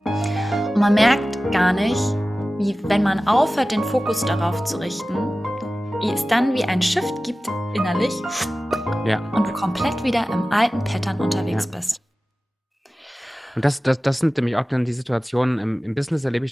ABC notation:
X:1
M:4/4
L:1/16
Q:"Swing" 1/4=129
K:Ab
V:1 name="Grand piano"
a f g2 f d e c [FAd]4 B G A G | [CEA]12 [Bb]2 [Aa]2 | [dd']2 [ee']2 [dd']2 [B_fb]4 [cc']2 [Bb]2 [cc']2- | [cc']2 [Bb]2 [Aa]2 [Geg]4 z2 [Bgb]4 |
[cc']2 [ee']2 [cc']2 [fc'f']4 [ee']2 [cac']4 | [dbd']4 [ebe']4 [dbd']4 z4 | [A,,E,CEAcc']2 z12 z2 |]
V:2 name="Grand piano" clef=bass
[A,,,A,,]4 [A,CE]4 [D,,D,A,]4 [E,,E,G,E]4 | [A,,,A,,]4 [E,A,C]4 [E,,E,]4 [E,A,C]4 | [A,,,A,,]4 [A,,,A,,]4 [_F,A,D]4 [A,,,A,,]4 | A,,4 [E,B,D]4 A,,4 [E,B,D]4 |
A,,4 [E,A,C]4 E,,4 [=A,,,=A,,]4 | [A,,,A,,]4 [E,,,E,,]4 [E,G,B,]4 [A,,,A,,]4 | z16 |]